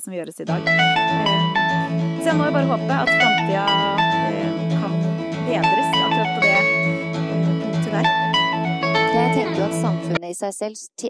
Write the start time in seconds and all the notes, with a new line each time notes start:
0.47 A2 E3 A3 C#4 E4
0.65 A3 C#4 E4 E5
0.77 E3 A3 C#4 E4 F#5
0.94 A3 C#4 E4 A5
1.07 A2 E3 A3 C#4 E4
1.25 A3 C#4 E4 B5
1.37 E3 A3 C#4 E4
1.55 A3 C#4 E4 A5
1.68 A2 E3 A3 C#4 E4
1.86 A3 C#4 E4
1.98 E3 A3 C#4 E4
2.16 A3 C#4 E4
2.29 A2 E3 A3 C#4 E4
2.46 A3 C#4 E4
2.58 E3 A3 C#4 E4
2.77 A3 C#4 E4
2.88 A2 E3 A3 C#4 E4
3.07 A3 C#4 E4 E5
3.18 E3 A3 C#4 E4 F#5
3.37 A3 C#4 E4 A5
3.50 A2 E3 A3 C#4 E4
3.68 A3 C#4 E4 B5
3.79 E3 A3 C#4 E4
3.97 A3 C#4 E4 A5
4.10 A2 E3 A3 C#4 E4
4.27 A3 C#4 E4
4.39 E3 A3 C#4 E4
4.57 A3 C#4 E4
4.70 A2 E3 A3 C#4 E4
4.88 A3 C#4 E4
5.01 E3 A3 C#4 E4
5.18 A3 C#4 E4
5.32 A2 E3 A3 C#4 E4
5.49 A3 C#4 E4
5.62 E3 A3 C#4 E4 A5
5.80 A3 C#4 E4
5.93 A2 E3 A3 C#4 E4 B5
6.10 A3 C#4 E4 A5
6.22 E3 A3 C#4 E4 F#5
6.40 A3 C#4 E4 C#5
6.52 A2 E3 A3 C#4 E4 C#5
6.70 A3 C#4 E4
6.83 E3 A3 C#4 E4
7.00 A3 C#4 E4
7.13 A2 E3 A3 C#4 E4
7.30 A3 C#4 E4
7.43 E3 A3 C#4 E4
7.60 A3 C#4 E4
7.73 A2 E3 A3 C#4 E4
7.91 A3 C#4 E4
8.02 E3 A3 C#4 E4 A5
8.20 A3 C#4 E4
8.33 A2 E3 A3 C#4 E4 B5
8.51 A3 C#4 E4 A5
8.64 E3 A3 C#4 E4 F#5
8.81 A3 C#4 E4 C#5
8.94 A2 E3 A3 C#4 E4 A4
9.11 A3 C#4 E4
9.24 E3 A3 C#4 E4
9.41 A3 C#4 E4
9.54 A2 E3 A3 C#4 E4
9.71 A3 C#4 E4
9.84 E3 A3 C#4 E4
10.02 A3 C#4 E4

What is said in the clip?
som gjøres i dag. Så jeg må jo bare håpe at framtida eh, kan bedres akkurat på det eh, punktet der. Jeg tenker jo at samfunnet i seg selv